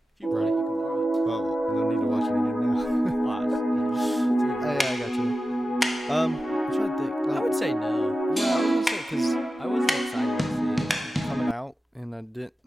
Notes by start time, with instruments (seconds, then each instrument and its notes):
0.22 analog polysynth C#4 E4 B4
2.00 analog polysynth B3 D#4 G#4
4.29 analog polysynth B3 F#4 G#4
4.80 finger snap
5.82 finger snap
6.33 analog polysynth C#4 D#4 F#4
8.36 analog polysynth B3 C#4 E4, crash
8.87 finger snap
9.12 analog polysynth B3 C#4 E4
9.63 analog polysynth B3 C#4 F#4
9.89 finger snap
10.14 analog polysynth B3 D#4 G#4
10.40 kick
10.78 kick
10.91 finger snap
11.03 analog polysynth D#4 G#4
11.16 analog polysynth B3 D#4 G#4, kick